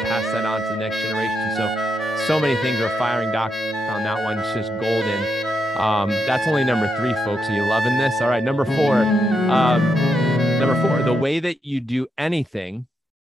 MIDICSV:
0, 0, Header, 1, 4, 480
1, 0, Start_track
1, 0, Key_signature, 3, "major"
1, 0, Tempo, 433526
1, 993, Time_signature, 6, 3, 24, 8
1, 6749, Tempo, 429185
1, 12489, End_track
2, 0, Start_track
2, 0, Title_t, "Shawm"
2, 0, Program_c, 0, 111
2, 46, Note_on_c, 0, 73, 83
2, 300, Note_on_c, 0, 76, 86
2, 316, Note_off_c, 0, 73, 0
2, 827, Note_off_c, 0, 76, 0
2, 1002, Note_on_c, 0, 73, 87
2, 1222, Note_off_c, 0, 73, 0
2, 1258, Note_on_c, 0, 81, 82
2, 1500, Note_on_c, 0, 80, 87
2, 1517, Note_off_c, 0, 81, 0
2, 1718, Note_off_c, 0, 80, 0
2, 1724, Note_on_c, 0, 78, 88
2, 1943, Note_off_c, 0, 78, 0
2, 1950, Note_on_c, 0, 76, 80
2, 2176, Note_off_c, 0, 76, 0
2, 2208, Note_on_c, 0, 74, 84
2, 2431, Note_on_c, 0, 73, 88
2, 2447, Note_off_c, 0, 74, 0
2, 2673, Note_off_c, 0, 73, 0
2, 2681, Note_on_c, 0, 71, 74
2, 2913, Note_on_c, 0, 73, 82
2, 2930, Note_off_c, 0, 71, 0
2, 3170, Note_on_c, 0, 76, 78
2, 3187, Note_off_c, 0, 73, 0
2, 3703, Note_off_c, 0, 76, 0
2, 3879, Note_on_c, 0, 73, 80
2, 4101, Note_off_c, 0, 73, 0
2, 4135, Note_on_c, 0, 81, 77
2, 4349, Note_off_c, 0, 81, 0
2, 4364, Note_on_c, 0, 80, 81
2, 4583, Note_off_c, 0, 80, 0
2, 4598, Note_on_c, 0, 78, 79
2, 4819, Note_off_c, 0, 78, 0
2, 4835, Note_on_c, 0, 76, 68
2, 5057, Note_off_c, 0, 76, 0
2, 5326, Note_on_c, 0, 73, 80
2, 5557, Note_on_c, 0, 71, 72
2, 5573, Note_off_c, 0, 73, 0
2, 5795, Note_on_c, 0, 73, 78
2, 5812, Note_off_c, 0, 71, 0
2, 6019, Note_off_c, 0, 73, 0
2, 6025, Note_on_c, 0, 76, 85
2, 6527, Note_off_c, 0, 76, 0
2, 6737, Note_on_c, 0, 73, 90
2, 6966, Note_off_c, 0, 73, 0
2, 6979, Note_on_c, 0, 81, 97
2, 7207, Note_off_c, 0, 81, 0
2, 7227, Note_on_c, 0, 80, 95
2, 7461, Note_on_c, 0, 78, 88
2, 7478, Note_off_c, 0, 80, 0
2, 7711, Note_on_c, 0, 76, 86
2, 7728, Note_off_c, 0, 78, 0
2, 7933, Note_off_c, 0, 76, 0
2, 7940, Note_on_c, 0, 80, 90
2, 8051, Note_off_c, 0, 80, 0
2, 8182, Note_on_c, 0, 81, 97
2, 9345, Note_off_c, 0, 81, 0
2, 9621, Note_on_c, 0, 73, 82
2, 9868, Note_on_c, 0, 81, 81
2, 9884, Note_off_c, 0, 73, 0
2, 10111, Note_on_c, 0, 80, 85
2, 10128, Note_off_c, 0, 81, 0
2, 10353, Note_on_c, 0, 78, 78
2, 10370, Note_off_c, 0, 80, 0
2, 10559, Note_off_c, 0, 78, 0
2, 10565, Note_on_c, 0, 76, 77
2, 10813, Note_on_c, 0, 74, 84
2, 10830, Note_off_c, 0, 76, 0
2, 11058, Note_off_c, 0, 74, 0
2, 11065, Note_on_c, 0, 73, 84
2, 11289, Note_on_c, 0, 71, 76
2, 11306, Note_off_c, 0, 73, 0
2, 11540, Note_off_c, 0, 71, 0
2, 11546, Note_on_c, 0, 73, 78
2, 11783, Note_on_c, 0, 76, 90
2, 11800, Note_off_c, 0, 73, 0
2, 12325, Note_off_c, 0, 76, 0
2, 12489, End_track
3, 0, Start_track
3, 0, Title_t, "Viola da gamba"
3, 0, Program_c, 1, 42
3, 9624, Note_on_c, 1, 49, 70
3, 9734, Note_off_c, 1, 49, 0
3, 9872, Note_on_c, 1, 57, 75
3, 10115, Note_on_c, 1, 56, 71
3, 10132, Note_off_c, 1, 57, 0
3, 10351, Note_off_c, 1, 56, 0
3, 10358, Note_on_c, 1, 54, 74
3, 10610, Note_on_c, 1, 52, 69
3, 10627, Note_off_c, 1, 54, 0
3, 10838, Note_on_c, 1, 50, 76
3, 10855, Note_off_c, 1, 52, 0
3, 11075, Note_off_c, 1, 50, 0
3, 11102, Note_on_c, 1, 49, 70
3, 11311, Note_off_c, 1, 49, 0
3, 11334, Note_on_c, 1, 47, 76
3, 11807, Note_on_c, 1, 52, 68
3, 11823, Note_off_c, 1, 47, 0
3, 12090, Note_off_c, 1, 52, 0
3, 12097, Note_on_c, 1, 50, 70
3, 12316, Note_off_c, 1, 50, 0
3, 12489, End_track
4, 0, Start_track
4, 0, Title_t, "Harmonium"
4, 0, Program_c, 2, 20
4, 0, Note_on_c, 2, 45, 62
4, 3876, Note_off_c, 2, 45, 0
4, 3892, Note_on_c, 2, 45, 63
4, 9634, Note_off_c, 2, 45, 0
4, 9651, Note_on_c, 2, 45, 68
4, 12489, Note_off_c, 2, 45, 0
4, 12489, End_track
0, 0, End_of_file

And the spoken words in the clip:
passed that on to the next generation. So, so many things are firing doc on that one. It's just golden. Um, that's only number three, folks. Are you loving this? All right. Number four. Um, number four, the way that you do anything